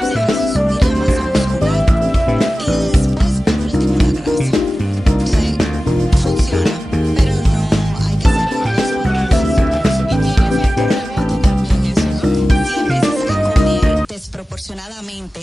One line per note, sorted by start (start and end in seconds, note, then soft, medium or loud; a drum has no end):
0.00 3.70 C3 medium
0.00 3.70 A3 medium
0.00 3.70 C4 medium
0.00 0.14 C4 medium
0.00 0.14 D4 medium
0.00 3.70 G4 medium
0.00 0.14 G4 medium
0.00 0.14 B4 medium
0.00 6.09 D5 medium
0.00 0.17 F#5 loud
0.00 closed hi-hat medium
0.00 shaker medium
0.15 0.24 A2 medium
0.15 0.57 E5 loud
0.15 shaker soft
0.28 0.53 C4 medium
0.28 0.53 D4 medium
0.28 0.53 G4 medium
0.28 0.53 B4 medium
0.28 snare loud
0.28 closed hi-hat medium
0.28 shaker medium
0.42 shaker soft
0.55 0.74 C2 medium
0.55 0.81 D5 medium
0.55 closed hi-hat medium
0.69 shaker soft
0.81 1.00 D2 loud
0.81 1.18 C4 medium
0.81 1.18 D4 medium
0.81 1.18 G4 medium
0.81 1.57 C5 loud
0.81 1.18 C5 medium
0.81 kick loud
0.81 closed hi-hat medium
0.81 shaker medium
0.95 shaker medium
1.08 1.27 D2 medium
1.08 kick medium
1.08 closed hi-hat medium
1.22 shaker soft
1.35 1.53 C2 medium
1.35 snare loud
1.35 closed hi-hat medium
1.35 shaker medium
1.48 shaker soft
1.61 1.80 G#1 loud
1.61 1.79 C4 medium
1.61 1.79 D4 medium
1.61 1.80 G4 medium
1.61 1.80 B4 medium
1.61 2.65 E5 loud
1.61 open hi-hat medium
1.61 shaker medium
1.74 shaker medium
1.87 2.06 A1 loud
1.87 kick loud
1.87 closed hi-hat medium
1.87 shaker medium
2.01 2.13 C4 medium
2.01 2.13 D4 medium
2.01 2.13 G4 medium
2.01 2.13 B4 medium
2.01 shaker medium
2.14 kick medium
2.14 closed hi-hat medium
2.14 shaker medium
2.27 2.37 A2 medium
2.27 2.45 C4 loud
2.27 2.46 D4 medium
2.27 2.46 G4 medium
2.27 2.46 B4 loud
2.27 shaker soft
2.41 snare loud
2.41 closed hi-hat medium
2.41 shaker medium
2.55 shaker soft
2.65 2.86 A1 medium
2.65 3.16 C4 medium
2.65 3.16 D4 medium
2.65 3.16 G4 medium
2.65 3.16 B4 medium
2.65 3.17 D5 loud
2.65 closed hi-hat medium
2.81 shaker soft
2.94 3.13 C2 loud
2.94 kick loud
2.94 closed hi-hat loud
2.94 shaker medium
3.08 shaker medium
3.20 3.39 C2 medium
3.20 kick medium
3.20 closed hi-hat medium
3.35 shaker soft
3.47 3.66 D2 loud
3.47 snare loud
3.47 closed hi-hat medium
3.47 shaker medium
3.61 shaker medium
3.73 4.11 C2 loud
3.73 8.21 D#3 medium
3.73 8.21 A#3 medium
3.73 6.10 C4 medium
3.73 4.16 D4 medium
3.73 4.16 D#4 medium
3.73 8.21 F4 medium
3.73 4.16 F4 medium
3.73 4.16 A#4 loud
3.73 open hi-hat medium
3.73 shaker medium
3.87 shaker medium
4.00 kick loud
4.00 closed hi-hat medium
4.00 shaker medium
4.14 shaker medium
4.26 4.39 D4 loud
4.26 4.39 D#4 medium
4.26 4.39 F4 medium
4.26 4.39 A#4 loud
4.26 closed hi-hat medium
4.26 shaker medium
4.40 4.49 C3 medium
4.40 shaker soft
4.53 4.77 D4 medium
4.53 4.78 D#4 medium
4.53 4.78 F4 medium
4.53 4.78 G4 medium
4.53 snare loud
4.53 closed hi-hat medium
4.53 shaker medium
4.67 shaker soft
4.79 4.98 G2 medium
4.79 closed hi-hat medium
4.93 shaker soft
5.06 5.25 C2 medium
5.06 5.43 D4 loud
5.06 5.43 D#4 medium
5.06 5.43 F4 medium
5.06 5.43 A#4 loud
5.06 kick loud
5.06 closed hi-hat loud
5.06 shaker medium
5.20 shaker medium
5.33 5.52 D2 medium
5.33 kick medium
5.33 closed hi-hat medium
5.47 shaker medium
5.59 5.78 D2 loud
5.59 snare loud
5.59 closed hi-hat medium
5.59 shaker medium
5.73 shaker soft
5.86 6.05 E1 loud
5.86 6.04 D4 medium
5.86 6.04 D#4 medium
5.86 6.04 F4 medium
5.86 6.05 A#4 medium
5.86 open hi-hat medium
5.86 shaker medium
5.99 shaker soft
6.12 6.31 F1 loud
6.12 8.23 G#3 medium
6.12 8.23 G5 medium
6.12 kick loud
6.12 closed hi-hat medium
6.12 shaker medium
6.25 6.38 D#4 medium
6.25 6.38 G4 medium
6.25 6.38 G#4 medium
6.25 6.38 A#4 medium
6.25 shaker medium
6.39 kick medium
6.39 closed hi-hat medium
6.39 shaker medium
6.52 6.62 F2 medium
6.52 6.70 D#4 loud
6.52 6.71 G4 medium
6.52 6.71 G#4 medium
6.52 6.71 A#4 loud
6.52 shaker soft
6.66 snare loud
6.66 closed hi-hat medium
6.66 shaker medium
6.79 shaker soft
6.92 7.11 D#2 medium
6.92 7.41 D#4 medium
6.92 7.41 G4 medium
6.92 7.41 G#4 medium
6.92 7.41 A#4 medium
6.92 open hi-hat medium
6.92 shaker medium
7.06 shaker soft
7.18 7.37 G1 medium
7.18 kick loud
7.18 closed hi-hat medium
7.18 shaker medium
7.32 shaker medium
7.45 7.64 G#1 loud
7.45 kick medium
7.45 closed hi-hat medium
7.45 shaker soft
7.59 shaker soft
7.72 7.91 G#1 medium
7.72 snare loud
7.72 closed hi-hat medium
7.72 shaker medium
7.85 shaker soft
7.98 8.17 G#1 medium
7.98 open hi-hat medium
7.98 shaker medium
8.11 shaker soft
8.24 8.44 A1 loud
8.24 12.19 C3 medium
8.24 12.19 A3 medium
8.24 8.37 C4 medium
8.24 8.37 D4 medium
8.24 8.37 G4 medium
8.24 10.35 G4 medium
8.24 8.37 B4 medium
8.24 12.19 B4 medium
8.24 8.62 A5 loud
8.24 kick loud
8.24 closed hi-hat medium
8.24 shaker medium
8.38 shaker medium
8.51 8.63 C4 medium
8.51 8.64 D4 medium
8.51 8.64 G4 medium
8.51 8.64 B4 loud
8.51 closed hi-hat medium
8.51 shaker soft
8.65 8.74 A2 medium
8.65 9.07 G5 loud
8.65 shaker soft
8.77 9.02 C4 medium
8.77 9.02 D4 medium
8.77 9.02 G4 medium
8.77 9.02 B4 medium
8.77 snare medium
8.77 closed hi-hat medium
8.77 shaker medium
8.92 shaker soft
9.04 9.23 C2 medium
9.04 9.32 F#5 loud
9.04 closed hi-hat medium
9.18 shaker soft
9.31 9.50 D2 medium
9.31 9.67 C4 medium
9.31 9.68 D4 medium
9.31 9.68 G4 medium
9.31 9.68 B4 medium
9.31 10.14 E5 medium
9.31 kick loud
9.31 closed hi-hat loud
9.31 shaker medium
9.45 shaker medium
9.58 9.76 D2 medium
9.58 kick medium
9.58 closed hi-hat medium
9.71 shaker medium
9.84 10.03 C2 medium
9.84 snare loud
9.84 closed hi-hat medium
9.84 shaker medium
9.98 shaker medium
10.10 10.29 G#1 loud
10.10 10.29 C4 medium
10.10 10.29 D4 medium
10.10 10.29 G4 medium
10.10 10.29 B4 medium
10.10 11.71 G5 loud
10.10 open hi-hat medium
10.10 shaker medium
10.24 shaker medium
10.37 10.56 A1 loud
10.37 12.22 G4 medium
10.37 kick loud
10.37 closed hi-hat medium
10.37 shaker medium
10.50 10.63 C4 medium
10.50 10.63 D4 medium
10.50 10.63 G4 medium
10.50 10.63 B4 medium
10.50 shaker medium
10.64 kick medium
10.64 closed hi-hat medium
10.64 shaker medium
10.77 10.86 A2 medium
10.77 10.95 C4 loud
10.77 10.95 D4 medium
10.77 10.95 G4 medium
10.77 10.96 B4 loud
10.77 shaker soft
10.90 snare loud
10.90 closed hi-hat medium
10.90 shaker medium
11.04 shaker medium
11.17 11.35 A1 medium
11.17 11.65 C4 medium
11.17 11.66 D4 medium
11.17 11.66 G4 medium
11.17 11.66 B4 medium
11.17 11.42 A5 medium
11.17 closed hi-hat medium
11.31 shaker soft
11.44 11.62 C2 medium
11.44 11.93 G5 medium
11.44 kick loud
11.44 closed hi-hat medium
11.44 shaker medium
11.57 shaker medium
11.70 11.89 C2 medium
11.70 kick medium
11.70 closed hi-hat medium
11.84 shaker medium
11.97 12.15 D2 loud
11.97 12.46 D#5 medium
11.97 snare loud
11.97 closed hi-hat medium
11.97 shaker medium
12.10 shaker soft
12.23 12.61 C2 loud
12.23 14.05 D#3 medium
12.23 14.05 A#3 medium
12.23 14.05 C4 medium
12.23 12.65 D4 loud
12.23 12.66 D#4 medium
12.23 12.66 F4 medium
12.23 14.05 F4 medium
12.23 12.66 A#4 loud
12.23 open hi-hat medium
12.23 shaker medium
12.36 shaker medium
12.50 12.91 G5 loud
12.50 kick loud
12.50 closed hi-hat medium
12.50 shaker medium
12.64 shaker medium
12.76 12.88 D4 medium
12.76 12.89 D#4 medium
12.76 12.89 F4 medium
12.76 12.89 A#4 medium
12.76 closed hi-hat medium
12.76 shaker medium
12.89 12.99 C3 medium
12.89 13.04 F5 loud
12.89 shaker soft
13.03 13.27 D4 medium
13.03 13.27 D#4 medium
13.03 13.27 F4 medium
13.03 13.27 A#4 medium
13.03 13.15 D5 medium
13.03 snare loud
13.03 closed hi-hat medium
13.03 shaker medium
13.16 13.30 C5 medium
13.16 shaker soft
13.29 13.48 G2 medium
13.29 13.82 D#5 loud
13.29 closed hi-hat medium
13.43 shaker soft
13.56 13.75 C2 medium
13.56 13.92 D4 medium
13.56 13.92 D#4 medium
13.56 13.93 F4 medium
13.56 13.93 A#4 medium
13.56 kick loud
13.56 closed hi-hat loud
13.56 shaker medium
13.69 shaker medium
13.82 14.01 D2 medium
13.82 14.05 D#5 loud
13.82 kick medium
13.82 closed hi-hat medium
13.96 shaker soft